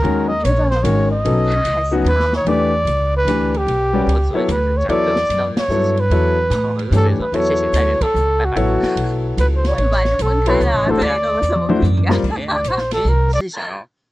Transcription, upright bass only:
X:1
M:3/4
L:1/8
Q:"Swing" 1/4=147
K:Cblyd
V:1 name="Upright bass" clef=bass
E,,2 B,,,2 A,,,2 | =B,,,2 D,,2 ^D,,2 | [K:Edor] E,,2 C,,2 D,,2 | B,,,2 C,, z D,,2 |
E,,2 F,, z G,,2 | E,,2 A,,2 G,, z | E,,2 D,, z C,,2 | A,,, z B,,,2 C,,2 |
A,,,2 B,,,2 (3C,, A,,, F,,, | D,,2 E,,2 F,,2 | [K:Gm] D,,2 B,,,2 C,,2 |]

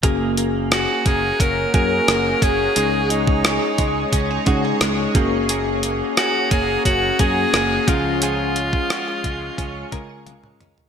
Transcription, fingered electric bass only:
X:1
M:4/4
L:1/16
Q:1/4=88
K:F#
V:1 name="Fingered electric bass" clef=bass
F,,,4- F,,, z F,,,2 F,,,2 F,,2 F,,,2 F,,,2 | C,,4- C,, z C,,2 C,,2 C,2 C,,2 F,,,2- | F,,,4- F,,, z F,,,2 F,,,2 F,,2 F,,,2 C,,2- | C,,4- C,, z C,,2 C,,2 C,2 C,,2 C,,2 |]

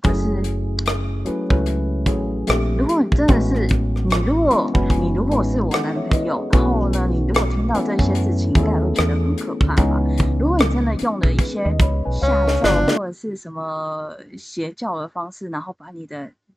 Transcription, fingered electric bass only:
X:1
M:4/4
L:1/16
Q:"Swing 16ths" 1/4=74
K:F#dor
V:1 name="Fingered electric bass" clef=bass
F,,,6 z C,,3 A,,,2 ^A,,,2 z A,,, | A,,,6 z F,,,3 A,,,2 z4 | B,,,6 z F,,3 D,,2 E,,2 z =D,, | C,,6 z B,,, z D,, C,, B,,, C,,2 =G,,, z |]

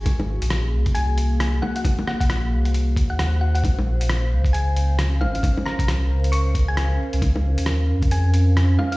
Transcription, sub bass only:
X:1
M:4/4
L:1/16
Q:"Swing 16ths" 1/4=134
K:Bbm
V:1 name="Sub bass" clef=bass
A,,,3 B,,,3 C,,8 z2 | z3 B,,,3 C,,4 E,,6 | B,,,6 D,,8 A,,,2- | A,,, z2 C,,3 D,,8 z D,,- |
D,,3 E,,3 F,,8 z2 |]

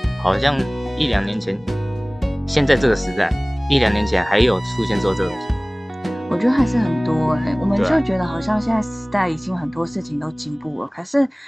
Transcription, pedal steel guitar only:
X:1
M:4/4
L:1/16
Q:1/4=110
K:B
V:1 name="Pedal steel guitar"
z16 | z16 | z6 B G4 F3 D2 | z2 D8 F2 C2 B,2- |
B,16 |]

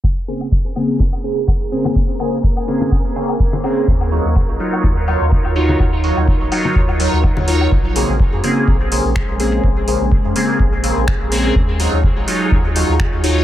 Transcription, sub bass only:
X:1
M:4/4
L:1/16
Q:"Swing 16ths" 1/4=125
K:Bbm
V:1 name="Sub bass" clef=bass
z16 | z16 | E,,3 E,, z B,,, z2 E,,3 E,, z E,,3 | E,,3 E,, z B,,, z2 E,,3 E,, z E,,3 |
B,,,3 B,,, z F,, z2 B,,,3 B,,, z B,,,3 | B,,,3 B,,, z F,, z2 B,,,3 B,,, z B,,,3 | E,,3 E,, z B,,, z2 E,,3 E,, z E,,3 |]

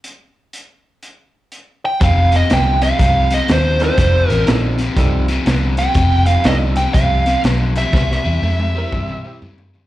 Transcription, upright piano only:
X:1
M:4/4
L:1/8
Q:"Swing" 1/4=121
K:Fmix
V:1 name="Upright piano"
z8 | z6 z [G,CEFA]- | [G,CEFA]2 [G,CEFA] z [G,CEFA] z3 | z2 [G,CEFA] z4 z |
z3 [G,CD=EB] z [G,CDEG] z2 |]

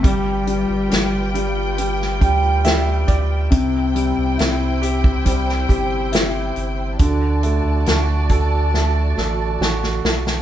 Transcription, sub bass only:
X:1
M:4/4
L:1/16
Q:1/4=69
K:G
V:1 name="Sub bass" clef=bass
G,,,3 G,,, G,,,6 D,,4 D,,2 | C,,3 C,, C,,6 G,,,4 G,,,2 | D,,3 D,, D,,6 A,,,2 A,,,2 B,,,2 |]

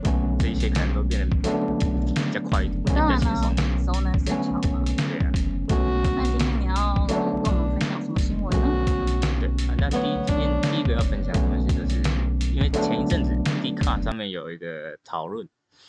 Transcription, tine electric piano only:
X:1
M:4/4
L:1/8
Q:"Swing 16ths" 1/4=85
K:Bm
V:1 name="Tine electric piano"
[D,F,A,B,C]2 z2 [D,F,A,B,D]2 z2 | [C,D,F,A,B,C]2 z2 [D,F,A,B,C]2 z2 | [D,F,A,B,C]2 z2 [D,F,A,B,D]2 z2 | [C,D,F,A,B,C]2 z2 [D,F,A,B,c]2 z2 |
[D,F,A,B,C]2 z2 [D,F,A,B,D]2 z2 |]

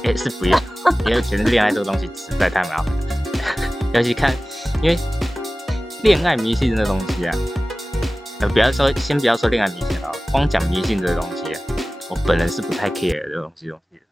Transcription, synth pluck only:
X:1
M:4/4
L:1/16
Q:"Swing 16ths" 1/4=128
K:G#dor
V:1 name="Synth pluck"
z [GB] z12 z2 | [ce] z4 z [ce]2 z2 [ce] z4 z | z [Ac] z12 z2 | [Bd] z4 z [Bd]2 z2 [Bd] z4 z |
z [GB] z12 z2 | [Ac] z4 z [Ac]2 z2 [Ac] z4 z | z [=GA] z12 z2 |]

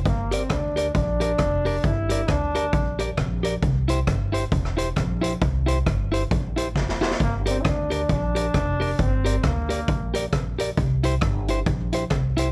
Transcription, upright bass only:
X:1
M:4/4
L:1/8
Q:"Swing" 1/4=134
K:Gdor
V:1 name="Upright bass" clef=bass
G,,,2 D,,2 B,,,2 F,,,2 | G,,,2 D,,2 B,,,2 B,,,2 | C,,2 G,,,2 E,,,2 B,,,2 | C,,2 G,,,2 B,,,2 F,,,2 |
G,,,2 D,,2 B,,,2 F,,,2 | G,,,2 D,,2 B,,,2 B,,,2 | C,,2 G,,,2 B,,,2 C,,2 |]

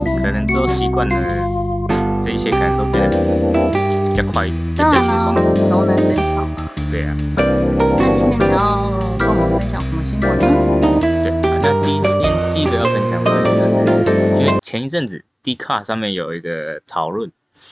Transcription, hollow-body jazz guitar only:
X:1
M:4/4
L:1/8
Q:"Swing" 1/4=99
K:Cmix
V:1 name="Hollow-body jazz guitar"
z6 [G,=B,FA]2 | G3 E G z3 | G3 _E G z3 | d B ^F G4- G |
z2 F _E =E G B d | _e G c e d F A c |]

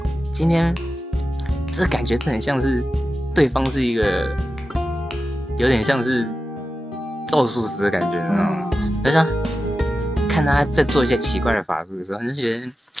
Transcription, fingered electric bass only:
X:1
M:4/4
L:1/16
Q:"Swing 16ths" 1/4=83
K:Ab
V:1 name="Fingered electric bass" clef=bass
D,,3 C,,2 z D,,2 E,,2 D,,4 C,,2 | D,,3 C,,2 z D,,4 E,,2 D,,2 D,,2 | z16 | A,,,2 z A,,,3 B,,,2 E,,2 C,,4 C,,2 |]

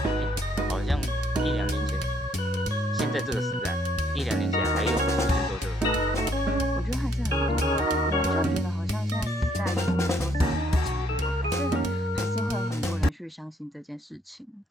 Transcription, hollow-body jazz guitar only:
X:1
M:4/4
L:1/8
Q:"Swing" 1/4=183
K:Ebm
V:1 name="Hollow-body jazz guitar"
[A,EGc] z2 [A,EGc]3 z2 | [A,EGc]3 z4 z | z2 [A,EGc] z4 z | z2 [E,B,DG] z4 z |
z3 [=A,^D^F] z3 [_A,_D=D] | z8 | z3 [E,B,DG] z4 | z6 z [E,B,DG] |
z6 z [E,B,DG] | z6 z [E,B,DG] |]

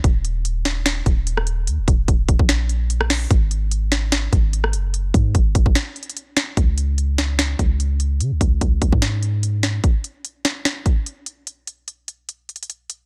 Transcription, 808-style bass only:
X:1
M:4/4
L:1/16
Q:1/4=147
K:Ebdor
V:1 name="808-style bass" clef=bass
E,,,8- E,,,2 E,,,6 | E,, E,,, E,,,2 E,,,2 E,,, B,,,8- B,,, | A,,,8- A,,,2 A,,,4 G,,,2- | G,,,2 A,,2 A,,,2 A,,, A,,, z8 |
D,,8- D,,2 D,,6 | D, D,, D,,2 D,,2 D,, A,,8- A,, | z16 | z16 |]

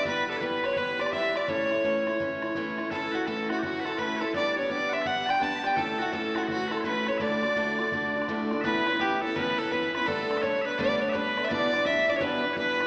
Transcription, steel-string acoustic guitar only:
X:1
M:4/4
L:1/8
Q:"Swing" 1/4=168
K:Amix
V:1 name="Steel-string acoustic guitar"
[E,G,B,G] [G,B,G] [E,G,B,G] [G,B,G] [E,G,B,G] [G,B,G] [E,G,B,G] [G,B,G] | [A,,E,A,CE] [A,CE] [A,,E,A,CE] [A,CE] [E,A,CE] [A,CE] [A,,E,A,CE] [A,CE] | [A,,E,A,CE] [A,CE] [A,,E,A,CE] [A,CE] [E,A,CE] [A,CE] [A,,E,A,CE] [A,CE] | [G,B,DG] [B,DG] [G,B,DG] [B,DG] [G,B,DG] [B,DG] [G,B,DG] [B,DG] |
[A,,E,A,CE] [A,CE] [A,,E,A,CE] [A,CE] [E,A,CE] [A,CE] [A,,E,A,CE] [A,CE] | [D,,A,,D,A,DF] [D,A,DF] [D,,A,,D,A,DF] [D,A,DF] [D,A,DF] [D,A,DF] [D,,A,,D,A,DF] [D,A,DF] | [A,,E,B,CE] [B,CE] [E,B,CE] [B,CE] [A,,E,B,CE] [B,CE] [E,B,CE] [B,CE] | [G,A,B,D] [A,B,D] [G,A,B,D] [A,B,D] [G,A,B,D] [A,B,D] [G,A,B,D] [A,B,D] |
[E,,B,,E,G,B,D] [E,G,B,D] [E,G,B,D] [E,G,B,D] [E,,B,,E,G,B,D] [E,G,B,D] [E,G,B,D] [E,G,B,D] |]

